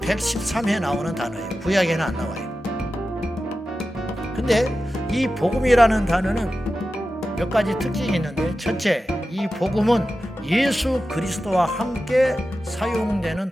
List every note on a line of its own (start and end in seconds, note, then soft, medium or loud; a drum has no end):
0.00 0.45 A#1 loud
0.00 0.08 D#4 medium
0.06 0.27 F3 medium
0.06 0.27 A3 medium
0.06 0.28 C4 medium
0.06 0.28 D4 medium
0.06 0.21 A4 medium
0.06 high bongo medium
0.06 high conga soft
0.06 claves medium
0.22 0.31 A#4 loud
0.22 high conga soft
0.35 0.56 F3 medium
0.35 0.56 A3 medium
0.35 0.56 C4 medium
0.35 0.57 D4 medium
0.35 high bongo medium
0.35 high conga medium
0.49 0.91 F2 medium
0.49 high bongo soft
0.49 high conga soft
0.49 low conga medium
0.49 claves medium
0.64 0.80 F3 medium
0.64 0.80 A3 medium
0.64 0.80 C4 medium
0.64 0.81 D4 medium
0.64 0.81 G4 medium
0.64 high bongo medium
0.64 high conga soft
0.79 1.08 F4 loud
0.79 high bongo soft
0.79 high conga soft
0.86 1.06 F3 medium
0.86 1.06 A3 medium
0.86 1.06 C4 medium
0.86 1.07 D4 medium
0.93 1.59 A1 medium
0.93 high bongo soft
0.93 low bongo medium
0.93 high conga medium
0.93 claves medium
1.08 1.48 E4 medium
1.08 high bongo soft
1.08 high conga medium
1.13 1.21 F3 medium
1.13 1.22 A3 medium
1.13 1.22 C4 medium
1.13 1.22 D4 medium
1.22 high bongo medium
1.22 high conga soft
1.35 1.56 G3 medium
1.35 1.57 B3 medium
1.35 1.57 C#4 medium
1.35 1.57 E4 medium
1.35 high conga soft
1.50 high bongo medium
1.50 high conga medium
1.50 claves medium
1.64 2.05 E2 medium
1.64 1.80 G3 medium
1.64 1.80 B3 medium
1.64 1.80 C#4 medium
1.64 1.81 E4 loud
1.64 high bongo soft
1.79 high bongo medium
1.79 high conga soft
1.86 2.06 G3 medium
1.86 2.07 B3 medium
1.86 2.07 C#4 medium
1.86 2.07 E4 loud
1.93 high bongo soft
1.93 high conga soft
1.93 claves medium
2.08 2.74 D2 medium
2.08 high bongo soft
2.08 low bongo medium
2.08 high conga medium
2.14 2.30 G3 medium
2.14 2.30 B3 medium
2.14 2.31 C#4 medium
2.14 2.31 E4 loud
2.22 high bongo soft
2.22 high conga medium
2.36 2.57 A3 medium
2.36 2.57 C4 medium
2.36 2.57 D4 medium
2.36 2.58 F4 medium
2.36 high bongo medium
2.36 high conga soft
2.36 claves medium
2.51 high conga soft
2.65 2.85 A3 loud
2.65 2.86 C4 medium
2.65 2.86 D4 medium
2.65 2.86 F4 loud
2.65 high bongo medium
2.65 high conga medium
2.79 3.20 A1 medium
2.79 high bongo soft
2.79 high conga soft
2.79 low conga medium
2.79 claves medium
2.94 3.09 A3 medium
2.94 3.09 C4 medium
2.94 3.10 D4 medium
2.94 3.10 F4 medium
2.94 3.08 G4 medium
2.94 high bongo medium
2.94 high conga soft
3.08 3.36 F4 loud
3.08 high bongo soft
3.08 high conga soft
3.16 3.36 A3 medium
3.16 3.37 C4 medium
3.16 3.37 D4 medium
3.16 3.37 F4 medium
3.23 3.89 D#2 medium
3.23 high bongo soft
3.23 low bongo medium
3.23 high conga medium
3.23 claves medium
3.37 3.77 D#4 loud
3.37 high bongo soft
3.37 high conga medium
3.44 3.51 A3 medium
3.44 3.52 C4 medium
3.44 3.52 D4 medium
3.44 3.52 F4 medium
3.51 high bongo medium
3.51 high conga soft
3.66 3.86 A#3 medium
3.66 3.86 C#4 medium
3.66 3.86 F4 medium
3.66 3.87 F#4 medium
3.66 high conga soft
3.80 high bongo medium
3.80 high conga medium
3.80 claves medium
3.95 4.35 G#1 medium
3.95 4.09 A#3 medium
3.95 4.09 C#4 medium
3.95 4.10 F4 medium
3.95 4.10 F#4 loud
3.95 high bongo soft
4.09 high bongo medium
4.09 high conga medium
4.16 4.36 A#3 medium
4.16 4.37 C4 medium
4.16 4.37 D#4 medium
4.16 4.37 F#4 loud
4.23 high bongo soft
4.23 low conga medium
4.23 claves medium
4.38 5.04 C#2 medium
4.38 high bongo soft
4.38 low bongo medium
4.44 4.59 A#3 medium
4.44 4.59 C4 medium
4.44 4.60 D#4 medium
4.44 4.60 F#4 loud
4.52 high bongo soft
4.52 low conga loud
4.65 4.86 G#3 medium
4.65 4.86 C4 medium
4.65 4.86 D#4 medium
4.65 4.86 F4 medium
4.65 high bongo medium
4.65 high conga soft
4.65 claves medium
4.81 high conga soft
4.94 5.14 G#3 loud
4.94 5.15 C4 medium
4.94 5.15 D#4 loud
4.94 5.15 F4 loud
4.94 high bongo medium
4.94 high conga medium
5.09 5.49 G#1 loud
5.09 high bongo soft
5.09 high conga soft
5.09 low conga medium
5.09 claves medium
5.23 5.38 G#3 medium
5.23 5.38 C4 medium
5.23 5.39 D#4 medium
5.23 5.39 F4 medium
5.23 5.37 A#4 loud
5.23 high bongo medium
5.23 high conga soft
5.38 5.65 G#4 loud
5.38 high bongo soft
5.38 high conga soft
5.45 5.65 G#3 medium
5.45 5.65 C4 medium
5.45 5.66 D#4 medium
5.45 5.66 F4 medium
5.52 6.18 F1 loud
5.52 high bongo soft
5.52 low bongo medium
5.52 high conga medium
5.52 claves medium
5.66 6.06 G4 loud
5.66 high bongo soft
5.66 high conga medium
5.73 5.80 G#3 medium
5.73 5.81 C4 medium
5.73 5.81 D#4 medium
5.73 5.81 F4 medium
5.80 high bongo medium
5.80 high conga soft
5.94 6.14 G#3 medium
5.94 6.15 C4 medium
5.94 6.15 D#4 medium
5.94 6.15 G4 loud
5.94 high conga soft
6.09 high bongo medium
6.09 high conga medium
6.09 claves medium
6.23 6.64 E1 loud
6.23 6.38 G#3 medium
6.23 6.38 C4 medium
6.23 6.38 D#4 medium
6.23 6.40 F4 loud
6.23 6.39 G4 medium
6.23 high bongo soft
6.37 6.52 F#4 loud
6.37 high bongo medium
6.37 high conga soft
6.44 6.65 G#3 medium
6.44 6.65 B3 medium
6.44 6.65 D4 medium
6.44 6.66 F#4 medium
6.52 6.68 B3 medium
6.52 high bongo soft
6.52 high conga soft
6.52 claves medium
6.66 7.33 D#2 medium
6.66 6.80 D4 medium
6.66 high bongo soft
6.66 low bongo medium
6.66 high conga medium
6.73 6.89 G#3 medium
6.73 6.89 B3 medium
6.73 6.89 D4 medium
6.73 6.90 F#4 medium
6.80 6.96 F#4 loud
6.80 high bongo soft
6.80 high conga medium
6.94 7.15 G3 medium
6.94 7.15 A#3 medium
6.94 7.15 D4 medium
6.94 7.16 F4 medium
6.94 7.11 G4 loud
6.94 high bongo medium
6.94 high conga soft
6.94 claves medium
7.09 7.25 D#4 loud
7.09 high conga soft
7.23 7.43 G3 medium
7.23 7.43 A#3 medium
7.23 7.38 D4 loud
7.23 7.44 D4 medium
7.23 7.44 F4 medium
7.23 high bongo medium
7.23 high conga loud
7.37 7.77 A#1 medium
7.37 7.54 F4 loud
7.37 high bongo soft
7.37 high conga soft
7.37 low conga medium
7.37 claves medium
7.51 7.67 G3 medium
7.51 7.67 A#3 medium
7.51 7.68 D4 medium
7.51 7.68 F4 medium
7.51 7.66 G4 medium
7.51 high bongo medium
7.51 high conga soft
7.66 7.82 A4 loud
7.66 high bongo soft
7.66 high conga soft
7.72 7.93 G3 medium
7.72 7.93 A#3 medium
7.72 7.94 D4 medium
7.72 7.94 F4 medium
7.80 8.07 C2 medium
7.80 7.93 F4 loud
7.80 high bongo soft
7.80 low bongo medium
7.80 high conga medium
7.80 claves medium
7.94 8.07 D4 loud
7.94 high bongo soft
7.94 high conga medium
8.01 8.09 G3 medium
8.01 8.07 A#3 medium
8.01 8.09 D4 medium
8.01 8.09 F4 medium
8.08 8.19 C2 loud
8.08 8.18 A#3 medium
8.08 8.18 C4 medium
8.08 8.15 D#4 loud
8.08 8.18 D#4 medium
8.08 low bongo loud
8.08 low conga loud
8.08 claves loud
8.37 8.48 C2 loud
8.37 8.47 A#3 loud
8.37 8.47 C4 loud
8.37 8.44 D#4 loud
8.37 8.47 D#4 loud
8.37 low bongo loud
8.37 low conga loud
8.37 claves loud
8.66 8.77 F2 medium
8.66 8.76 C#4 loud
8.66 8.76 D#4 loud
8.66 8.73 F4 medium
8.66 8.76 F4 loud
8.66 low bongo loud
8.66 low conga loud
8.66 claves loud
9.08 9.20 F2 loud
9.08 9.18 C#4 loud
9.08 9.18 D#4 loud
9.08 9.16 F4 loud
9.08 9.19 F4 loud
9.08 low bongo loud
9.08 low conga loud
9.08 claves loud
9.22 cowbell loud
9.22 high conga soft
9.22 claves medium
9.38 9.51 A4 medium
9.38 9.52 E5 medium
9.38 9.51 F5 medium
9.38 9.52 A5 medium
9.38 high conga soft
9.51 9.93 F4 medium
9.51 9.92 A4 medium
9.51 9.92 C5 medium
9.51 9.92 F5 medium
9.51 cowbell medium
9.51 high conga medium
9.66 10.06 C2 medium
9.66 10.34 G3 medium
9.66 10.35 A3 soft
9.66 9.93 E4 medium
9.66 cowbell medium
9.66 high conga soft
9.66 low conga medium
9.66 claves medium
9.81 cowbell loud
9.81 high conga soft
9.95 10.35 E4 medium
9.95 10.35 A4 medium
9.95 10.35 C5 medium
9.95 10.35 E5 medium
9.95 high conga soft
10.09 10.75 A1 medium
10.09 cowbell medium
10.09 high conga medium
10.09 claves medium
10.23 cowbell medium
10.23 high conga medium
10.37 10.79 G3 medium
10.37 10.79 C4 soft
10.37 10.65 D#4 medium
10.37 cowbell loud
10.37 high conga soft
10.52 10.66 F4 medium
10.52 10.66 F5 loud
10.52 high conga soft
10.65 10.93 D#4 medium
10.65 10.94 A4 medium
10.65 11.07 C5 medium
10.65 10.93 D#5 medium
10.65 cowbell medium
10.65 high conga medium
10.65 claves medium
10.80 11.21 D2 medium
10.80 cowbell medium
10.95 11.36 A#3 medium
10.95 11.36 C4 soft
10.95 11.08 F#4 medium
10.95 cowbell loud
10.95 high conga soft
11.09 11.50 D4 medium
11.09 11.50 F#4 medium
11.09 11.50 A#4 medium
11.09 11.49 D5 medium
11.09 high conga soft
11.09 claves medium
11.23 11.90 G1 medium
11.23 cowbell medium
11.23 high conga medium
11.38 high conga medium
11.52 11.93 A3 medium
11.52 11.93 A#3 soft
11.52 11.93 F4 medium
11.52 cowbell loud
11.52 high conga soft
11.52 claves medium
11.66 11.81 C5 loud
11.66 11.81 C6 loud
11.66 high conga soft
11.81 12.22 A4 medium
11.81 12.22 D5 medium
11.81 12.22 F5 medium
11.81 12.22 A5 medium
11.81 cowbell medium
11.81 high conga loud
11.95 12.35 D2 loud
11.95 cowbell medium
11.95 high conga soft
11.95 low conga medium
11.95 claves medium
12.09 cowbell loud
12.09 high conga soft
12.09 low conga medium
12.25 12.64 G4 medium
12.25 12.64 A#4 medium
12.25 12.64 D5 medium
12.25 12.64 G5 medium
12.25 high conga soft
12.37 13.05 D#2 medium
12.37 cowbell medium
12.37 high conga medium
12.37 claves medium
12.52 cowbell medium
12.52 high conga medium
12.67 13.08 F#3 medium
12.67 13.08 C#4 soft
12.67 13.08 F4 medium
12.67 cowbell loud
12.67 high conga soft
12.80 12.96 C#5 medium
12.80 12.95 F#5 medium
12.80 12.95 A#5 medium
12.80 12.96 C#6 loud
12.80 high conga soft
12.95 13.36 A#4 medium
12.95 13.36 D#5 medium
12.95 13.36 F#5 medium
12.95 13.36 A#5 medium
12.95 cowbell medium
12.95 high conga medium
12.95 claves medium
13.10 13.37 G#1 medium
13.10 cowbell medium
13.23 13.37 A#3 medium
13.23 13.37 C4 medium
13.23 13.37 F#4 medium
13.23 cowbell loud
13.23 high conga soft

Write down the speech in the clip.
113회 나오는 단어예요. 구약에는 안 나와요. 근데 이 복음이라는 단어는 몇 가지 특징이 있는데 첫째, 이 복음은 예수 그리스도와 함께 사용되는